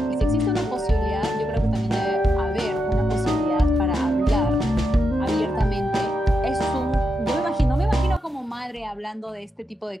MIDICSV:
0, 0, Header, 1, 6, 480
1, 0, Start_track
1, 0, Tempo, 675676
1, 632, Time_signature, 2, 2, 24, 8
1, 3029, Tempo, 665188
1, 5844, End_track
2, 0, Start_track
2, 0, Title_t, "Accordion"
2, 0, Program_c, 0, 21
2, 0, Note_on_c, 0, 72, 57
2, 143, Note_on_c, 0, 74, 61
2, 150, Note_off_c, 0, 72, 0
2, 386, Note_on_c, 0, 78, 67
2, 395, Note_off_c, 0, 74, 0
2, 578, Note_on_c, 0, 82, 64
2, 584, Note_off_c, 0, 78, 0
2, 631, Note_off_c, 0, 82, 0
2, 636, Note_on_c, 0, 81, 80
2, 1088, Note_off_c, 0, 81, 0
2, 1360, Note_on_c, 0, 79, 94
2, 1706, Note_off_c, 0, 79, 0
2, 1716, Note_on_c, 0, 79, 84
2, 1827, Note_off_c, 0, 79, 0
2, 1834, Note_on_c, 0, 78, 85
2, 2184, Note_off_c, 0, 78, 0
2, 2195, Note_on_c, 0, 78, 96
2, 2318, Note_off_c, 0, 78, 0
2, 2319, Note_on_c, 0, 75, 72
2, 2539, Note_off_c, 0, 75, 0
2, 2566, Note_on_c, 0, 74, 78
2, 2738, Note_off_c, 0, 74, 0
2, 2748, Note_on_c, 0, 74, 53
2, 2795, Note_on_c, 0, 72, 65
2, 2796, Note_off_c, 0, 74, 0
2, 2968, Note_off_c, 0, 72, 0
2, 2988, Note_on_c, 0, 75, 64
2, 3035, Note_off_c, 0, 75, 0
2, 3037, Note_on_c, 0, 74, 65
2, 3513, Note_on_c, 0, 70, 71
2, 3531, Note_off_c, 0, 74, 0
2, 3637, Note_off_c, 0, 70, 0
2, 3637, Note_on_c, 0, 72, 74
2, 3949, Note_on_c, 0, 81, 61
2, 3955, Note_off_c, 0, 72, 0
2, 3991, Note_on_c, 0, 79, 85
2, 3998, Note_off_c, 0, 81, 0
2, 4936, Note_off_c, 0, 79, 0
2, 4947, Note_on_c, 0, 79, 68
2, 5173, Note_off_c, 0, 79, 0
2, 5844, End_track
3, 0, Start_track
3, 0, Title_t, "Ocarina"
3, 0, Program_c, 1, 79
3, 0, Note_on_c, 1, 60, 73
3, 132, Note_off_c, 1, 60, 0
3, 152, Note_on_c, 1, 62, 73
3, 392, Note_on_c, 1, 66, 85
3, 403, Note_off_c, 1, 62, 0
3, 475, Note_on_c, 1, 69, 55
3, 485, Note_off_c, 1, 66, 0
3, 501, Note_on_c, 1, 67, 87
3, 512, Note_off_c, 1, 69, 0
3, 634, Note_on_c, 1, 69, 86
3, 644, Note_off_c, 1, 67, 0
3, 1115, Note_off_c, 1, 69, 0
3, 1357, Note_on_c, 1, 67, 109
3, 1808, Note_off_c, 1, 67, 0
3, 1849, Note_on_c, 1, 66, 104
3, 2322, Note_on_c, 1, 63, 85
3, 2333, Note_off_c, 1, 66, 0
3, 2562, Note_on_c, 1, 62, 87
3, 2573, Note_off_c, 1, 63, 0
3, 2796, Note_off_c, 1, 62, 0
3, 2809, Note_on_c, 1, 60, 80
3, 3023, Note_off_c, 1, 60, 0
3, 3048, Note_on_c, 1, 62, 75
3, 3152, Note_off_c, 1, 62, 0
3, 3171, Note_on_c, 1, 62, 75
3, 3277, Note_on_c, 1, 57, 77
3, 3288, Note_off_c, 1, 62, 0
3, 3513, Note_on_c, 1, 58, 82
3, 3524, Note_off_c, 1, 57, 0
3, 3637, Note_on_c, 1, 60, 83
3, 3648, Note_off_c, 1, 58, 0
3, 3748, Note_off_c, 1, 60, 0
3, 3752, Note_on_c, 1, 63, 92
3, 3882, Note_on_c, 1, 66, 81
3, 3893, Note_off_c, 1, 63, 0
3, 4000, Note_on_c, 1, 67, 81
3, 4011, Note_off_c, 1, 66, 0
3, 5196, Note_off_c, 1, 67, 0
3, 5844, End_track
4, 0, Start_track
4, 0, Title_t, "Hammered dulcimer"
4, 0, Program_c, 2, 15
4, 0, Note_on_c, 2, 54, 47
4, 376, Note_off_c, 2, 54, 0
4, 385, Note_on_c, 2, 54, 52
4, 389, Note_on_c, 2, 57, 50
4, 396, Note_on_c, 2, 62, 66
4, 511, Note_off_c, 2, 57, 0
4, 514, Note_off_c, 2, 62, 0
4, 858, Note_off_c, 2, 54, 0
4, 866, Note_on_c, 2, 54, 49
4, 872, Note_on_c, 2, 57, 40
4, 882, Note_on_c, 2, 62, 50
4, 993, Note_off_c, 2, 57, 0
4, 998, Note_off_c, 2, 62, 0
4, 1340, Note_off_c, 2, 54, 0
4, 1348, Note_on_c, 2, 54, 58
4, 1355, Note_on_c, 2, 57, 56
4, 1360, Note_on_c, 2, 62, 61
4, 1475, Note_off_c, 2, 57, 0
4, 1477, Note_off_c, 2, 62, 0
4, 1818, Note_off_c, 2, 54, 0
4, 1827, Note_on_c, 2, 54, 45
4, 1833, Note_on_c, 2, 57, 49
4, 1842, Note_on_c, 2, 62, 59
4, 1954, Note_off_c, 2, 57, 0
4, 1958, Note_off_c, 2, 62, 0
4, 2295, Note_off_c, 2, 54, 0
4, 2303, Note_on_c, 2, 54, 66
4, 2312, Note_on_c, 2, 57, 62
4, 2317, Note_on_c, 2, 62, 66
4, 2432, Note_off_c, 2, 57, 0
4, 2435, Note_off_c, 2, 62, 0
4, 2781, Note_off_c, 2, 54, 0
4, 2789, Note_on_c, 2, 54, 55
4, 2795, Note_on_c, 2, 57, 54
4, 2799, Note_on_c, 2, 62, 66
4, 2912, Note_off_c, 2, 57, 0
4, 2915, Note_off_c, 2, 62, 0
4, 3258, Note_off_c, 2, 54, 0
4, 3267, Note_on_c, 2, 54, 57
4, 3271, Note_on_c, 2, 57, 52
4, 3276, Note_on_c, 2, 62, 60
4, 3392, Note_off_c, 2, 57, 0
4, 3395, Note_off_c, 2, 62, 0
4, 3550, Note_off_c, 2, 54, 0
4, 3749, Note_on_c, 2, 55, 55
4, 3757, Note_on_c, 2, 58, 47
4, 3763, Note_on_c, 2, 63, 59
4, 3876, Note_off_c, 2, 58, 0
4, 3879, Note_off_c, 2, 63, 0
4, 4220, Note_off_c, 2, 55, 0
4, 4229, Note_on_c, 2, 55, 61
4, 4233, Note_on_c, 2, 58, 53
4, 4241, Note_on_c, 2, 63, 75
4, 4355, Note_off_c, 2, 58, 0
4, 4358, Note_off_c, 2, 63, 0
4, 4698, Note_off_c, 2, 55, 0
4, 4706, Note_on_c, 2, 55, 62
4, 4712, Note_on_c, 2, 58, 64
4, 4719, Note_on_c, 2, 63, 75
4, 4834, Note_off_c, 2, 58, 0
4, 4837, Note_off_c, 2, 63, 0
4, 5181, Note_off_c, 2, 55, 0
4, 5190, Note_on_c, 2, 55, 69
4, 5197, Note_on_c, 2, 58, 66
4, 5204, Note_on_c, 2, 63, 84
4, 5315, Note_off_c, 2, 58, 0
4, 5318, Note_off_c, 2, 63, 0
4, 5468, Note_off_c, 2, 55, 0
4, 5668, Note_on_c, 2, 55, 70
4, 5672, Note_on_c, 2, 60, 67
4, 5681, Note_on_c, 2, 63, 67
4, 5790, Note_off_c, 2, 60, 0
4, 5795, Note_off_c, 2, 63, 0
4, 5844, Note_off_c, 2, 55, 0
4, 5844, End_track
5, 0, Start_track
5, 0, Title_t, "Upright bass"
5, 0, Program_c, 3, 32
5, 0, Note_on_c, 3, 38, 75
5, 151, Note_on_c, 3, 33, 74
5, 162, Note_off_c, 3, 38, 0
5, 441, Note_off_c, 3, 33, 0
5, 633, Note_on_c, 3, 38, 82
5, 1110, Note_on_c, 3, 33, 80
5, 1121, Note_off_c, 3, 38, 0
5, 1400, Note_off_c, 3, 33, 0
5, 1594, Note_on_c, 3, 38, 69
5, 2073, Note_on_c, 3, 33, 75
5, 2084, Note_off_c, 3, 38, 0
5, 2360, Note_off_c, 3, 33, 0
5, 2554, Note_on_c, 3, 38, 76
5, 3031, Note_off_c, 3, 38, 0
5, 3034, Note_on_c, 3, 30, 78
5, 3141, Note_off_c, 3, 30, 0
5, 3151, Note_on_c, 3, 33, 76
5, 3260, Note_off_c, 3, 33, 0
5, 3271, Note_on_c, 3, 36, 76
5, 3380, Note_off_c, 3, 36, 0
5, 3392, Note_on_c, 3, 38, 83
5, 3501, Note_off_c, 3, 38, 0
5, 3517, Note_on_c, 3, 39, 89
5, 3998, Note_off_c, 3, 39, 0
5, 3998, Note_on_c, 3, 34, 78
5, 4285, Note_off_c, 3, 34, 0
5, 4477, Note_on_c, 3, 39, 76
5, 4953, Note_off_c, 3, 39, 0
5, 4953, Note_on_c, 3, 38, 78
5, 5240, Note_off_c, 3, 38, 0
5, 5436, Note_on_c, 3, 36, 89
5, 5844, Note_off_c, 3, 36, 0
5, 5844, End_track
6, 0, Start_track
6, 0, Title_t, "Drums"
6, 150, Note_on_c, 9, 36, 66
6, 221, Note_off_c, 9, 36, 0
6, 275, Note_on_c, 9, 38, 27
6, 346, Note_off_c, 9, 38, 0
6, 394, Note_on_c, 9, 38, 68
6, 465, Note_off_c, 9, 38, 0
6, 633, Note_on_c, 9, 36, 75
6, 704, Note_off_c, 9, 36, 0
6, 876, Note_on_c, 9, 38, 75
6, 947, Note_off_c, 9, 38, 0
6, 1115, Note_on_c, 9, 36, 68
6, 1186, Note_off_c, 9, 36, 0
6, 1237, Note_on_c, 9, 38, 28
6, 1308, Note_off_c, 9, 38, 0
6, 1357, Note_on_c, 9, 38, 72
6, 1428, Note_off_c, 9, 38, 0
6, 1596, Note_on_c, 9, 36, 75
6, 1667, Note_off_c, 9, 36, 0
6, 1836, Note_on_c, 9, 38, 70
6, 1907, Note_off_c, 9, 38, 0
6, 2075, Note_on_c, 9, 36, 64
6, 2146, Note_off_c, 9, 36, 0
6, 2197, Note_on_c, 9, 38, 26
6, 2268, Note_off_c, 9, 38, 0
6, 2319, Note_on_c, 9, 38, 65
6, 2390, Note_off_c, 9, 38, 0
6, 2555, Note_on_c, 9, 36, 85
6, 2626, Note_off_c, 9, 36, 0
6, 2797, Note_on_c, 9, 38, 62
6, 2869, Note_off_c, 9, 38, 0
6, 3032, Note_on_c, 9, 36, 66
6, 3035, Note_on_c, 9, 38, 44
6, 3104, Note_off_c, 9, 36, 0
6, 3107, Note_off_c, 9, 38, 0
6, 3275, Note_on_c, 9, 38, 54
6, 3347, Note_off_c, 9, 38, 0
6, 3397, Note_on_c, 9, 38, 61
6, 3469, Note_off_c, 9, 38, 0
6, 3515, Note_on_c, 9, 36, 94
6, 3588, Note_off_c, 9, 36, 0
6, 3757, Note_on_c, 9, 38, 66
6, 3829, Note_off_c, 9, 38, 0
6, 3998, Note_on_c, 9, 36, 66
6, 4070, Note_off_c, 9, 36, 0
6, 4238, Note_on_c, 9, 38, 63
6, 4311, Note_off_c, 9, 38, 0
6, 4478, Note_on_c, 9, 36, 94
6, 4550, Note_off_c, 9, 36, 0
6, 4719, Note_on_c, 9, 38, 70
6, 4791, Note_off_c, 9, 38, 0
6, 4957, Note_on_c, 9, 36, 63
6, 5029, Note_off_c, 9, 36, 0
6, 5199, Note_on_c, 9, 38, 61
6, 5271, Note_off_c, 9, 38, 0
6, 5435, Note_on_c, 9, 36, 86
6, 5507, Note_off_c, 9, 36, 0
6, 5671, Note_on_c, 9, 38, 83
6, 5743, Note_off_c, 9, 38, 0
6, 5844, End_track
0, 0, End_of_file